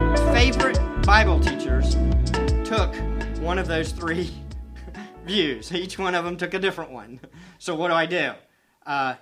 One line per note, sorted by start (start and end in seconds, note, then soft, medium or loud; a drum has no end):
0.00 0.38 A1 medium
0.00 0.99 A3 medium
0.00 0.99 D4 medium
0.00 1.00 E4 medium
0.00 1.00 F#4 medium
0.00 0.55 B4 medium
0.00 4.47 E5 medium
0.14 0.71 D5 medium
0.14 shaker soft
0.27 0.82 E5 soft
0.27 low woodblock medium
0.38 0.59 A1 medium
0.38 kick medium
0.52 shaker medium
0.60 cross-stick loud
0.60 shaker medium
0.74 kick medium
0.74 low woodblock medium
0.74 shaker soft
0.96 1.03 D1 medium
1.03 1.46 C#2 loud
1.03 7.95 A3 medium
1.03 4.48 C#4 medium
1.03 4.47 E4 medium
1.03 4.47 G#5 medium
1.03 kick loud
1.03 shaker soft
1.47 cross-stick medium
1.47 shaker soft
1.69 2.55 B1 medium
1.91 shaker soft
2.12 kick medium
2.26 shaker soft
2.34 2.94 A4 medium
2.34 cross-stick medium
2.34 shaker soft
2.48 kick loud
2.48 shaker soft
2.77 kick loud
2.77 shaker soft
2.99 3.41 G#1 medium
3.21 cross-stick medium
3.21 shaker soft
3.35 shaker soft
3.42 3.85 B1 medium
3.64 shaker soft
3.86 4.31 E2 loud
3.86 kick medium
4.00 shaker soft
4.08 cross-stick medium
4.08 shaker soft
4.22 kick medium
4.22 shaker medium
4.29 4.50 C#2 medium
4.51 4.94 B1 loud
4.51 7.96 D4 medium
4.51 7.96 F#4 medium
4.51 7.96 B4 medium
4.51 7.96 D5 medium
4.51 kick loud
4.51 shaker medium
4.95 5.55 F#4 medium
4.95 cross-stick medium
4.95 shaker soft
5.14 6.02 A1 medium
5.14 5.71 A4 medium
5.27 5.82 B4 medium
5.38 shaker soft
5.60 kick medium
5.74 shaker soft
5.82 cross-stick medium
5.82 shaker soft
5.96 kick medium
5.96 shaker soft
6.25 kick loud
6.25 shaker soft
6.47 6.89 F#1 medium
6.69 7.29 G#4 soft
6.69 cross-stick medium
6.69 shaker soft
6.83 shaker soft
6.90 7.49 A1 medium
7.12 shaker soft
7.34 kick medium
7.48 7.55 F#1 medium
7.48 shaker soft
7.55 7.98 F#1 medium
7.55 cross-stick medium
7.55 shaker medium
7.70 kick medium
7.70 shaker soft
7.92 shaker soft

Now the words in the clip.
favorite Bible teachers took one of those three views. Each one of them took a different one. So what do I do? Uh,